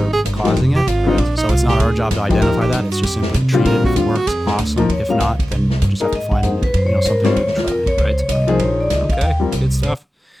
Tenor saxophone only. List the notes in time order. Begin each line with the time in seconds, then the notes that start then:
Already playing: D#4
0.13 G#4
0.76 G4
0.89 F4
1.08 D#4
1.19 D4
1.37 D#4
1.50 F4
1.69 G4
1.81 G#4
2.42 A#4
2.61 G4
2.74 D#4
2.92 F#4
3.04 G4
3.66 A#4
3.85 F#4
3.97 F4
4.16 F#4
4.28 G#4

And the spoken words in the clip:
are causing it. Right. So it's not our job to identify that. It's just simply to treat it, and if it works, awesome. If not, then we'll just have to find a, new- you know something new to try. Right. Right. Okay. Good stuff.